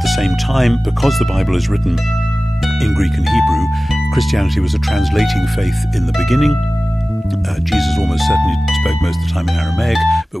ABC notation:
X:1
M:4/4
L:1/16
Q:1/4=94
K:D
V:1 name="Mandolin"
f6 e6 e4 | f4 a4 b6 g2 | f6 e8 z2 | f3 a3 b4- b g3 a2 |]
V:2 name="Fingered electric bass" clef=bass
A,,,8 A,,,8 | D,,8 D,,8 | A,,,8 A,,,4 A,, G,, F,, E,, | D,,8 E,,8 |]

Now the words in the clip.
the same time, because the Bible is written in Greek and Hebrew, Christianity was a translating faith in the beginning. Uh, Jesus almost certainly spoke most of the time in Aramaic, but